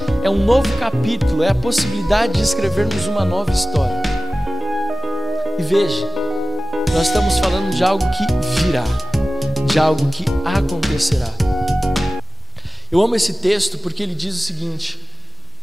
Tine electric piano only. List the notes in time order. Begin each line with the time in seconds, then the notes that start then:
0.08 C#4 D#4 B4
0.51 C#4 D#4 B4
0.93 C#4 D#4 G#4
1.21 C#4 D#4 B4
1.64 C#4 D#4 B4
2.20 C#4 D#4 A#4
2.35 C#4 F#4 A#4
2.77 C#4 F#4 A#4
3.19 C#4 F#4 A#4
3.48 C#4 F#4 A#4
3.90 C#4 F#4 A#4
4.47 C#4 F#4 A#4
4.61 D#4 G#4 B4
5.03 D#4 G#4 B4
5.46 D#4 G#4 B4
5.74 D#4 G#4 C#5
6.02 D#5
6.16 D#4 G#4 B4
6.31 F#5
6.59 G#5
6.73 D#4 G#4 B4
6.87 D#4 F#4 B4
7.30 D#4 F#4 B4
8.29 D#4 F#4 B4
9.14 C#4 F4 G#4
9.56 C#4 F4 G#4
10.27 C#4 F4 A#4
11.40 C#4 F#4 A#4
11.83 C#4 F#4 A#4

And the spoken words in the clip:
é um novo capítulo, é a possibilidade de escrevermos uma nova história. E veja, nós estamos falando de algo que virá de algo que acontecerá. Eu amo esse texto porque ele diz o seguinte: